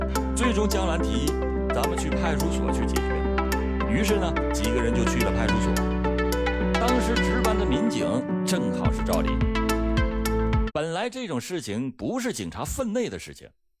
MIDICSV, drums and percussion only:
0, 0, Header, 1, 2, 480
1, 0, Start_track
1, 0, Tempo, 560748
1, 1816, Time_signature, 4, 2, 24, 8
1, 9173, End_track
2, 0, Start_track
2, 0, Title_t, "Drums"
2, 132, Note_on_c, 9, 42, 55
2, 218, Note_off_c, 9, 42, 0
2, 611, Note_on_c, 9, 42, 63
2, 697, Note_off_c, 9, 42, 0
2, 1091, Note_on_c, 9, 42, 60
2, 1177, Note_off_c, 9, 42, 0
2, 1572, Note_on_c, 9, 42, 59
2, 1657, Note_off_c, 9, 42, 0
2, 1692, Note_on_c, 9, 77, 58
2, 1777, Note_off_c, 9, 77, 0
2, 1933, Note_on_c, 9, 77, 60
2, 2019, Note_off_c, 9, 77, 0
2, 2054, Note_on_c, 9, 42, 57
2, 2140, Note_off_c, 9, 42, 0
2, 2535, Note_on_c, 9, 42, 62
2, 2535, Note_on_c, 9, 77, 56
2, 2620, Note_off_c, 9, 42, 0
2, 2620, Note_off_c, 9, 77, 0
2, 2894, Note_on_c, 9, 77, 65
2, 2980, Note_off_c, 9, 77, 0
2, 3013, Note_on_c, 9, 42, 61
2, 3099, Note_off_c, 9, 42, 0
2, 3494, Note_on_c, 9, 42, 57
2, 3580, Note_off_c, 9, 42, 0
2, 3975, Note_on_c, 9, 42, 57
2, 4060, Note_off_c, 9, 42, 0
2, 4456, Note_on_c, 9, 42, 59
2, 4541, Note_off_c, 9, 42, 0
2, 4935, Note_on_c, 9, 42, 58
2, 5021, Note_off_c, 9, 42, 0
2, 5414, Note_on_c, 9, 42, 60
2, 5499, Note_off_c, 9, 42, 0
2, 5534, Note_on_c, 9, 77, 66
2, 5619, Note_off_c, 9, 77, 0
2, 5775, Note_on_c, 9, 77, 66
2, 5860, Note_off_c, 9, 77, 0
2, 5893, Note_on_c, 9, 42, 59
2, 5978, Note_off_c, 9, 42, 0
2, 6373, Note_on_c, 9, 42, 64
2, 6373, Note_on_c, 9, 77, 64
2, 6459, Note_off_c, 9, 42, 0
2, 6459, Note_off_c, 9, 77, 0
2, 7575, Note_on_c, 9, 36, 104
2, 7660, Note_off_c, 9, 36, 0
2, 7816, Note_on_c, 9, 42, 62
2, 7902, Note_off_c, 9, 42, 0
2, 8056, Note_on_c, 9, 36, 103
2, 8141, Note_off_c, 9, 36, 0
2, 8299, Note_on_c, 9, 42, 64
2, 8384, Note_off_c, 9, 42, 0
2, 8537, Note_on_c, 9, 36, 104
2, 8622, Note_off_c, 9, 36, 0
2, 8779, Note_on_c, 9, 42, 65
2, 8865, Note_off_c, 9, 42, 0
2, 9017, Note_on_c, 9, 36, 111
2, 9102, Note_off_c, 9, 36, 0
2, 9173, End_track
0, 0, End_of_file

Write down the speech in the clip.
最终，江兰提议咱们去派出所去解决。于是呢，几个人就去了派出所。当时值班的民警正好是赵林。本来这种事情不是警察分内的事情，